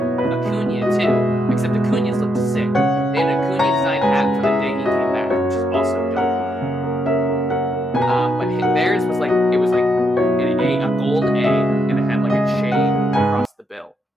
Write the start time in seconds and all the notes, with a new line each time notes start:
Already playing: B2 F#3 B3 D#4 E4 F#4 A#4 C#5 D#5 F#5
0.02 B3
0.18 B4
0.23 B2 E4
0.45 G#3
0.66 B2
0.82 D#5
0.86 G#3 F#4
1.03 G#4 E5
1.08 B2
1.28 G#3
1.49 B2
1.70 G#3
1.92 B2
2.12 G#3
2.35 B2
2.55 G#3
2.75 C#3 C#5 F#5
2.97 C#4
3.16 E4 B4 G#5
3.39 C#4
3.59 E4 C#5 A#5
3.81 C#4
4.01 G#3 B4 G#5
4.23 C#4
4.43 E4 G#4 E5
4.66 C#4
4.86 E4 F#4 D#5
5.09 C#4
5.30 F#2 F#4 C#5
5.54 A#3
5.74 C#4 G#4 E5
5.97 A#3
6.16 A#4 F#5
6.21 C#4
6.40 A#3
6.61 C#3
6.83 A#3
7.05 C#4 A#4 E5
7.29 A#3
7.50 C#4 A#4 F#5
7.73 A#3
7.94 B2 B4 G#5
8.02 A#5
8.09 B4 G#5
8.18 D#4
8.41 F#3
8.62 D#4 A#4 F#5
8.84 F#3
9.09 D#5
9.28 F#3 F#4 D#5
9.53 F#4
9.72 F#3 F#4 D#5
9.97 B3
10.17 F#3 E4 C#5
10.40 D#4
10.59 C#3 E4 B4
10.83 G#3
11.05 C#3
11.22 F#4 D#5
11.28 G#3
11.44 G#4 E5
11.48 C#3
11.70 G#3
11.90 C#3
12.12 G#3
12.30 C#3 G#4 D#5
12.54 G#3
12.72 C#3 A#4 F#5
12.95 G#3
13.13 G#2 B4 G#5
13.37 B3